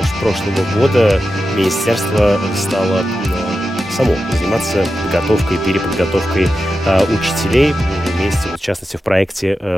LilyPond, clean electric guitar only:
\new Staff \with { instrumentName = "Clean electric guitar" } { \time 4/4 \key g \dorian \tempo 4 = 112 d'4 e'8 d'8 e'8 e'8 d'8 e'8 | d'4 e'8 d'8 e'8 e'8 d'8 e'8 | d'4 e'8 d'8 e'8 e'8 d'8 e'8 | d'4 e'8 d'8 e'8 e'8 d'8 e'8 | }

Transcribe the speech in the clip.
прошлого года министерство стало э, само заниматься подготовкой, переподготовкой э, учителей вместе, вот, в частности, в проекте